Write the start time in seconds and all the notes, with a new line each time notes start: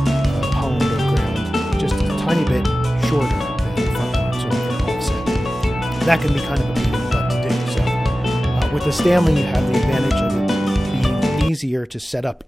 Already playing: C#2 C#3 E4
0.06 C#4 C#5 E5, snare, closed hi-hat
0.16 closed hi-hat
0.24 F#1 B4 D5, kick, snare, closed hi-hat
0.34 closed hi-hat
0.43 C#3 C#5, closed hi-hat
0.52 F#1, kick
0.62 A4 C#5, closed hi-hat
0.80 A4 C#5, snare, closed hi-hat
0.90 snare, closed hi-hat
0.99 C#3 G4, closed hi-hat
1.08 closed hi-hat
1.17 E2 E3 G3 D4 G4 A4 B4, kick, closed hi-hat
1.26 closed hi-hat
1.36 A4 B4, closed hi-hat
1.45 closed hi-hat
1.54 A4, snare, closed hi-hat
1.64 closed hi-hat
1.72 E3 G3 G4, kick, closed hi-hat
1.91 G2 B4, kick, closed hi-hat
2.00 D2, kick, closed hi-hat
2.10 A4 C#5, closed hi-hat
2.19 closed hi-hat
2.29 B4, snare
2.46 C2 G3 E4 C#5, floor tom
2.65 B1 B2 A4, kick, closed hi-hat
2.84 E4 B4, closed hi-hat
3.02 A4 C#5, snare, closed hi-hat
3.21 B3 D4 A4, open hi-hat
3.31 B1, kick
3.41 E4 C#5, closed hi-hat
3.59 B1 B4, kick, closed hi-hat
3.77 F#3 A4, snare, closed hi-hat
3.86 B1, kick, snare
3.95 B2 E4 B4, open hi-hat
4.14 B1 B2 E5, kick, closed hi-hat
4.32 B2 E4 D5, closed hi-hat
4.51 A4 B4, snare, closed hi-hat
4.70 B3 D4 C#5, open hi-hat
4.80 B1, kick
4.88 E4 A4, closed hi-hat
5.07 B1 C#5, kick, snare, closed hi-hat
5.26 F#3 A4, snare, closed hi-hat
5.36 B2, kick
5.45 E4 C#5, open hi-hat
5.63 B1 B2 A4, kick, closed hi-hat
5.82 E4 B4, closed hi-hat
5.93 snare
6.00 A4 C#5, snare, closed hi-hat
6.19 B3 D4 A4, open hi-hat
6.28 B1, kick
6.37 E4 C#5, closed hi-hat
6.56 B1 B4, kick, closed hi-hat
6.75 F#3 A4, snare, closed hi-hat
6.84 B1, kick
6.93 B2 D4 B4, open hi-hat
7.02 E4
7.11 B1 B2 E5, kick, closed hi-hat
7.30 B2 E4 D5, closed hi-hat
7.49 A4 B4, snare, closed hi-hat
7.67 B3 C#5, open hi-hat
7.77 B1 D4, kick
7.87 E4 A4, closed hi-hat
8.06 B1 C#5, kick, closed hi-hat
8.24 F#3 A4, snare
8.34 B2
8.43 E4 C#5, floor tom
8.61 G1 G2 G3 B3 F#4 B4, kick, closed hi-hat
8.65 B4
8.80 F#4 C#5, closed hi-hat
8.98 B4 D5, snare, closed hi-hat
9.17 G3 B3 B4, open hi-hat
9.27 G1, kick
9.36 F#4 C#5, closed hi-hat
9.55 G1 B4, kick, snare, closed hi-hat
9.74 D3 A4 D5, snare, closed hi-hat
9.83 G1, kick
9.92 G2 F#4 B4, open hi-hat
10.11 G1 G2 E5, kick, closed hi-hat
10.30 G2 F#4 D5, closed hi-hat
10.48 B4, snare, closed hi-hat
10.66 G3 B3 D5, open hi-hat
10.76 G1, kick
10.85 F#4 B4, closed hi-hat
11.03 G1 D5, kick, closed hi-hat
11.22 D3 A4 D5, snare, closed hi-hat
11.32 G1
11.41 A1 A2 C#5, kick, open hi-hat